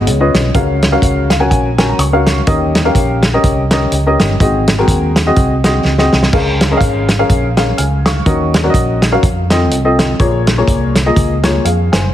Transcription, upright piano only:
0.06 0.51 C#3 medium
0.20 0.46 C#4 medium
0.20 0.46 F4 medium
0.20 0.46 B4 medium
0.20 0.46 D#5 medium
0.54 1.26 C#3 medium
0.54 0.84 C#4 medium
0.54 0.84 F#4 medium
0.54 0.84 A#4 medium
0.54 0.84 F5 medium
0.92 1.29 C#4 medium
0.92 1.29 F#4 medium
0.92 1.29 A#4 medium
0.92 1.28 F5 medium
1.30 1.40 F5 medium
1.40 1.67 C#4 medium
1.40 1.67 F#4 medium
1.40 1.67 A#4 medium
1.40 1.50 F#5 medium
1.40 1.48 G#5 medium
1.50 1.77 G#5 medium
1.78 2.01 C#4 medium
1.78 2.01 F#4 medium
1.78 2.01 A#4 medium
1.78 2.01 G#5 medium
1.89 1.98 A#5 medium
1.99 2.44 C#6 medium
2.13 2.39 C#4 medium
2.13 2.39 F#4 medium
2.13 2.39 A#4 medium
2.13 2.39 F5 medium
2.47 3.19 D#3 medium
2.47 2.76 C#4 medium
2.47 2.77 G4 medium
2.47 2.77 A#4 medium
2.47 2.77 D#5 medium
2.85 3.22 C#4 medium
2.85 3.21 G4 medium
2.85 3.22 A#4 medium
2.85 3.22 F5 medium
3.34 3.60 C#4 medium
3.34 3.60 G4 medium
3.34 3.60 A#4 medium
3.34 3.60 D#5 medium
3.72 3.95 C#4 medium
3.72 3.95 G4 medium
3.72 3.95 A#4 medium
3.72 3.95 D#5 medium
4.06 4.32 C#4 medium
4.06 4.32 G4 medium
4.06 4.32 A#4 medium
4.06 4.32 D#5 medium
4.41 5.12 G#2 medium
4.41 4.70 C4 medium
4.41 4.70 F#4 medium
4.41 4.70 G#4 medium
4.41 4.70 D#5 medium
4.78 5.15 C4 medium
4.78 5.15 F#4 medium
4.78 5.15 G#4 medium
4.78 5.15 A#4 medium
5.27 5.53 C4 medium
5.27 5.53 F#4 medium
5.27 5.53 G#4 medium
5.27 5.53 D#5 loud
5.64 5.87 C4 medium
5.64 5.87 F#4 medium
5.64 5.87 G#4 medium
5.64 5.87 D#5 medium
5.99 6.24 C4 medium
5.99 6.24 F#4 medium
5.99 6.24 G#4 medium
5.99 6.24 D#5 medium
6.33 7.05 C#3 medium
6.33 6.62 C#4 medium
6.33 6.63 G#4 medium
6.33 6.63 A#4 medium
6.33 6.63 F5 medium
6.71 7.08 C#4 medium
6.71 7.07 G#4 medium
6.71 7.08 A#4 medium
6.71 6.76 D#5 medium
6.77 7.10 F5 medium
7.19 7.46 C#4 medium
7.19 7.46 G#4 medium
7.19 7.46 A#4 medium
7.19 7.46 F5 medium
7.57 7.80 C#4 medium
7.57 7.80 G#4 medium
7.57 7.80 A#4 medium
7.57 7.78 F5 medium
7.78 8.04 G#5 soft
7.78 8.04 F6 medium
8.06 8.52 F5 soft
8.06 8.52 C#6 medium
8.26 8.98 D#3 medium
8.26 8.56 C#4 medium
8.26 8.56 F#4 medium
8.26 8.56 A#4 medium
8.26 8.56 D#5 medium
8.64 9.01 C#4 medium
8.64 9.01 F#4 medium
8.64 9.00 A#4 medium
8.64 8.69 D5 medium
8.70 9.04 D#5 medium
9.12 9.23 C#4 medium
9.12 9.23 F#4 medium
9.12 9.23 A#4 medium
9.12 9.23 F5 medium
9.51 9.74 C4 medium
9.51 9.74 F4 medium
9.51 9.74 A4 medium
9.51 9.74 D#5 medium
9.85 10.11 C4 medium
9.85 10.11 F4 medium
9.85 10.11 A4 medium
9.85 10.11 D#5 medium
10.19 10.92 A#2 medium
10.19 10.49 A#3 medium
10.19 10.49 F4 medium
10.19 10.49 G#4 medium
10.19 10.49 C#5 medium
10.58 10.95 A#3 medium
10.58 10.95 F4 medium
10.58 10.95 G#4 medium
10.58 10.95 C#5 medium
11.06 11.33 A#3 medium
11.06 11.33 F4 medium
11.06 11.33 G#4 medium
11.06 11.33 D#5 medium
11.44 11.67 A#3 medium
11.44 11.67 F4 medium
11.44 11.64 G#4 medium
11.44 11.65 C#5 medium
11.65 11.92 G#4 medium
11.65 11.92 F5 medium
11.92 12.14 C5 medium
11.92 12.14 G#5 medium

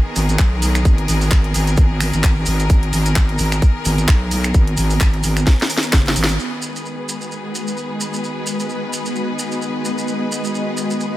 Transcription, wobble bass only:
0.16 0.37 G#1 medium
0.39 0.84 B1 medium
0.85 1.07 G#1 loud
1.08 1.53 G#1 loud
1.54 1.76 G#1 medium
1.78 2.12 G#1 loud
2.14 2.45 G#1 loud
2.47 2.68 G#1 loud
2.70 2.91 G#1 loud
2.93 3.37 G#1 loud
3.39 3.61 G#1 medium
3.85 4.07 G#1 loud
4.08 4.53 B1 medium
4.54 4.76 G#1 loud
4.77 5.22 G#1 loud
5.24 5.45 G#1 medium
5.93 6.14 F#1 loud
6.16 6.37 G#1 medium

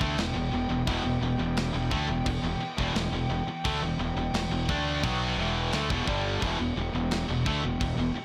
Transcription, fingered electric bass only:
0.01 0.17 D2 loud
0.18 0.34 E1 medium
0.36 0.52 E1 medium
0.53 0.69 E1 medium
0.70 0.86 E1 medium
0.88 1.04 E1 medium
1.05 1.21 E1 medium
1.22 1.38 E1 medium
1.40 1.72 E1 medium
1.75 1.90 E1 medium
1.91 2.08 D2 medium
2.09 2.25 E1 medium
2.26 2.42 E1 medium
2.43 2.59 E1 medium
2.60 muted fingered electric bass stroke soft
2.78 2.94 E1 loud
2.95 3.11 E1 medium
3.12 3.29 E1 medium
3.30 3.46 E1 medium
3.47 muted fingered electric bass stroke soft
3.65 3.81 D2 medium
3.82 3.98 E1 medium
3.99 4.15 E1 medium
4.16 4.33 E1 medium
4.34 4.50 E1 medium
4.51 4.68 E1 medium
4.69 5.01 D2 medium
5.04 5.36 B1 medium
5.38 5.70 E1 medium
5.73 5.89 D2 medium
5.91 6.06 E1 medium
6.08 6.40 G1 medium
6.42 6.58 E1 medium
6.60 6.76 E1 medium
6.77 6.93 E1 medium
6.94 7.26 E1 medium
7.29 7.45 E1 medium
7.46 7.62 D2 medium
7.64 7.80 E1 medium
7.81 7.97 E1 medium
7.98 8.14 E1 medium
8.16 muted fingered electric bass stroke soft

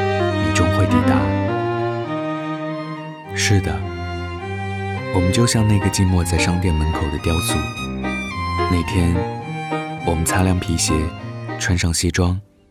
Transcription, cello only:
0.00 1.49 G2 medium
1.47 2.07 A#2 medium
2.07 3.04 D#3 soft
3.27 3.86 G2 medium
3.85 4.42 F2 medium
4.42 5.00 G2 medium
4.98 5.53 C3 medium
5.54 6.00 D#2 medium
6.10 6.57 F2 medium
6.66 7.12 D#2 medium
7.21 7.67 A#2 medium
7.76 8.22 C2 medium
8.31 8.77 F2 medium
8.87 9.34 A#2 medium
9.43 9.90 D#3 medium
10.00 10.48 C3 medium
10.58 11.08 G#2 medium
11.18 11.69 A#2 soft

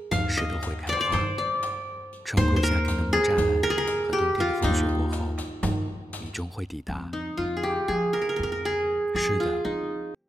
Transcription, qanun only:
0.00 0.25 A#4 medium
0.11 1.00 F5 loud
0.37 0.95 D#5 medium
0.89 1.13 C5 medium
0.89 1.00 D5 medium
1.01 1.38 D5 medium
1.13 2.19 C5 medium
1.38 2.37 D5 medium
2.37 2.56 C5 loud
2.56 3.62 C5 medium
2.63 3.63 A#4 loud
3.13 3.70 G#4 loud
3.63 3.77 A#4 loud
3.70 4.19 G#4 medium
3.78 4.91 A#4 loud
4.13 5.39 G4 medium
4.40 5.75 F4 medium
4.64 6.35 D#4 medium
7.13 8.57 D#4 medium
7.37 8.72 F4 medium
7.57 7.69 G#4 medium
7.63 7.94 G4 medium
7.88 8.65 G#4 medium
8.13 8.21 A#4 medium
8.22 8.29 A#4 medium
8.29 8.36 A#4 medium
8.36 8.43 A#4 medium
8.43 8.52 A#4 medium
8.52 9.65 A#4 medium
8.65 9.15 G#4 medium
9.16 10.15 G#4 medium
9.40 10.15 F4 medium
9.65 10.15 D#4 medium

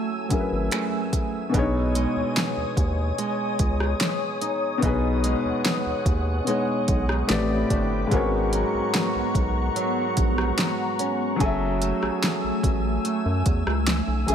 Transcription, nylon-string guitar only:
0.00 1.75 F#3 medium
0.00 0.71 A3 medium
0.00 0.30 E4 medium
0.00 0.73 G#4 medium
0.31 0.71 E4 medium
0.72 1.62 A3 medium
0.72 1.54 E4 medium
0.72 4.23 G#4 medium
1.54 4.81 B2 medium
1.54 4.40 D#4 medium
1.95 3.17 G#3 medium
3.18 5.23 G#3 medium
4.42 4.82 D#4 medium
4.83 7.29 B2 medium
4.83 7.38 D#4 medium
5.24 6.46 G#3 medium
6.47 7.38 G#3 medium
7.29 8.11 A2 medium
7.71 8.12 D4 medium
8.12 11.40 G#2 medium
8.12 10.99 C#4 medium
8.53 9.76 F#3 medium
9.76 11.40 F#3 medium
10.99 14.34 C#4 medium
11.40 14.34 F#3 medium
11.40 14.28 G#4 medium
11.81 13.04 A3 medium
13.05 14.34 A3 medium
14.28 14.34 G#4 medium

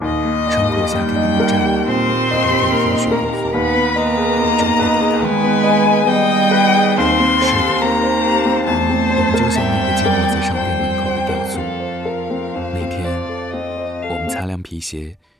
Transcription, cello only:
0.03 0.94 D#3 medium
0.93 1.86 G3 medium
1.87 3.14 C4 loud
3.13 3.53 A#3 medium
3.53 3.94 B3 medium
3.97 5.25 A#3 loud
5.24 6.06 G#3 loud
6.07 6.99 G3 loud
6.98 7.83 C4 medium
7.82 8.66 A#3 loud
8.67 9.60 A3 medium
9.58 10.55 G3 medium
10.55 11.56 G3 medium
11.55 14.03 F3 medium

